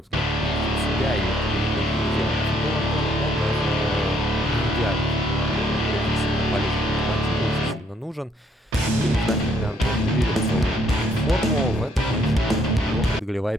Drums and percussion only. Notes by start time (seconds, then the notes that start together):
8.74 kick, crash
9.15 kick
9.28 snare, crash
9.82 kick, crash
10.22 kick
10.36 snare, crash
10.63 kick
10.89 kick, crash
11.30 kick
11.43 snare, crash
11.97 kick, crash
12.37 kick
12.50 snare, crash
12.77 kick
13.04 kick, crash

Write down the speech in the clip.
взгляд, ищет себя, и это далеко не идеальный футбол Антона, но даже не идеальный футбол Антона очень сильно полезен Локомотиву, очень сильно нужен. Будем ждать, когда Антон наберет свою форму. В этом матче у него предголевая